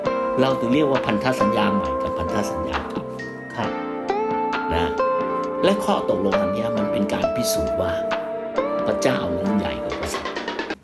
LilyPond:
<<
  \new Staff \with { instrumentName = "Synth bell" } { \time 4/4 \key g \dorian \tempo 4 = 67 r2. r8 bes'''8~ | bes'''8 r8 f'''4. r4. | r1 | }
  \new Staff \with { instrumentName = "Clean electric guitar" } { \time 4/4 \key g \dorian c''4. c''4. r4 | r8 a'4 c''4. d''4 | e''4. d''4. r4 | }
  \new Staff \with { instrumentName = "String section" } { \time 4/4 \key g \dorian << { bes1~ | bes2.~ bes8 a'8~ | a'4. g'2~ g'8 | } \\ { <c e'>1 | <d' a'>2.~ <d' a'>8 <g bes e'>8~ | <g bes e'>1 | } >> }
  \new Staff \with { instrumentName = "Synth keys" } { \time 4/4 \key g \dorian <g bes c' e' bes'>4 r8 <g bes c' e' bes'>16 <g bes c' e' a'>8 r16 <g bes c' e' a'>4 r8 | <f bes c' d' a'>8 r16 <f bes c' d' a'>8. r16 <f bes c' d' g' a'>4. r16 <g a bes d' e' a'>8~ | <g a bes d' e' a'>4 r8 <g bes d' e' a'>16 <g bes d' e' g'>8 r16 <g bes d' e' a'>4 r8 | }
  \new Staff \with { instrumentName = "808-style bass" } { \clef bass \time 4/4 \key g \dorian c,8 c,16 c,16 c,8. c,8 c,4 c8. | bes,,8. bes,,8 r8 bes,,8 bes,,4~ bes,,16 g,,8~ | g,,8 g,,16 g,,16 g,,8. g,,8 g,,4.~ g,,16 | }
  \new DrumStaff \with { instrumentName = "Drums" } \drummode { \time 4/4 <hh bd>8 hh16 bd16 <hc hh>8 hh16 bd16 hh16 bd16 hh8 <hc hh>16 bd16 hho8 | <hh bd>8 hh16 bd16 <hc hh>8 hh16 bd16 hh16 bd16 hh8 <hc hh>8 <hh bd>8 | hh8 hh16 bd16 <hc hh>8 hh16 bd16 hh16 bd16 hh8 <hh sn>32 sn32 sn32 sn32 <hho sn>32 sn32 sn32 sn32 | }
>>